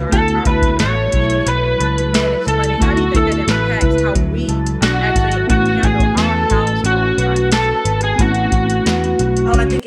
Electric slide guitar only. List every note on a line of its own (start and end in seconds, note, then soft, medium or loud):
0.13 0.46 A4 medium
0.47 0.79 B4 medium
0.80 1.49 C#5 loud
1.48 2.48 B4 loud
2.48 2.82 A4 medium
2.82 3.16 F#4 medium
3.16 3.50 A4 medium
3.49 4.12 B4 medium
4.82 5.49 F#4 medium
5.50 5.85 F#4 medium
5.84 6.18 G#4 medium
6.18 6.81 A4 loud
6.86 7.48 F#4 medium
7.53 8.03 A4 medium
8.04 8.20 G#4 medium
8.21 9.79 F#4 medium